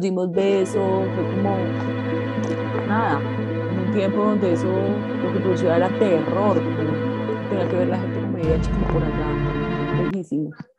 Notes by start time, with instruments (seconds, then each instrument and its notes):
0.36 cello section A2, synth arpeggio sound A3, viola section C4 B4
0.48 synth arpeggio sound E4
0.61 synth arpeggio sound E4
0.74 synth arpeggio sound A4
0.86 synth arpeggio sound A3
0.99 synth arpeggio sound C4
1.11 synth arpeggio sound A4
1.24 synth arpeggio sound A4
1.36 synth arpeggio sound A3
1.49 synth arpeggio sound E4
1.62 synth arpeggio sound E4
1.74 synth arpeggio sound C4
1.87 synth arpeggio sound A3
2.12 synth arpeggio sound E4
2.25 synth arpeggio sound C4
2.37 synth arpeggio sound A3
2.50 synth arpeggio sound E4
2.62 synth arpeggio sound E4
2.75 synth arpeggio sound A4
2.87 synth arpeggio sound A3
3.00 synth arpeggio sound C4
3.12 synth arpeggio sound A4
3.25 synth arpeggio sound A4
3.38 synth arpeggio sound A3
3.50 synth arpeggio sound E4
3.63 synth arpeggio sound E4
3.76 synth arpeggio sound C4
3.88 synth arpeggio sound A3
4.13 synth arpeggio sound E4
4.26 synth arpeggio sound C4
4.38 cello section A2, synth arpeggio sound A3, viola section C4 B4
4.51 synth arpeggio sound E4
4.64 synth arpeggio sound E4
4.76 synth arpeggio sound A4
4.89 synth arpeggio sound A3
5.01 synth arpeggio sound C4
5.14 synth arpeggio sound A4
5.27 synth arpeggio sound A4
5.39 synth arpeggio sound A3
5.52 synth arpeggio sound E4
5.65 synth arpeggio sound E4
5.77 synth arpeggio sound C4
5.90 synth arpeggio sound A3
6.16 synth arpeggio sound E4
6.28 synth arpeggio sound C4
6.41 synth arpeggio sound A3
6.53 synth arpeggio sound E4
6.66 synth arpeggio sound E4
6.78 synth arpeggio sound A4
6.91 synth arpeggio sound A3
7.04 synth arpeggio sound C4
7.16 synth arpeggio sound A4
7.29 synth arpeggio sound A4
7.41 synth arpeggio sound A3
7.54 synth arpeggio sound E4
7.67 synth arpeggio sound E4
7.79 synth arpeggio sound C4
7.92 synth arpeggio sound A3
8.18 synth arpeggio sound E4
8.30 synth arpeggio sound C4
8.43 synth arpeggio sound D3, cello section D3, viola section A3 F4, impact
8.55 synth arpeggio sound F3
8.68 synth arpeggio sound D4
8.80 synth arpeggio sound A3
8.93 synth arpeggio sound D3
9.18 synth arpeggio sound A3
9.43 synth arpeggio sound D3
9.56 synth arpeggio sound D4
9.68 synth arpeggio sound F3
9.81 synth arpeggio sound D4
9.93 synth arpeggio sound D3
10.06 synth arpeggio sound D4